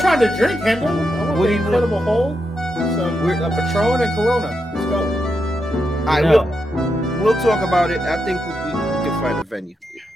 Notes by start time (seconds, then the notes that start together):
Already playing: G1 G2 G3 A3 D4 A4 F#5
0.61 E5
0.81 E2 B2 E3 D4
0.85 G4 D5
1.34 C5
1.71 B4
2.57 F#5
2.76 E2 E3 B3 C4
2.80 G4 E5
3.04 D5
3.27 G5
3.51 F#5
4.51 E5
4.73 D2 D3 G3 B3 G4 D5
5.24 E5
5.61 D5
5.73 D2 D3 A3 C4 F#4
6.52 F#5
6.72 C2 C3 E3 B3 C4 E4 B4
6.77 G4 E5
7.02 D5
7.27 G5
7.51 F#5
8.00 F#5
8.50 E5
8.72 A1 A2 E3 A3 C#4 G4 C#5
9.24 B4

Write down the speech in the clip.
trying to drink, Hendo. I want What the do you want? incredible hole, some We're- a Patron and Corona. Let's go. I No. will. We'll talk about it. I think we, we, we can find a venue.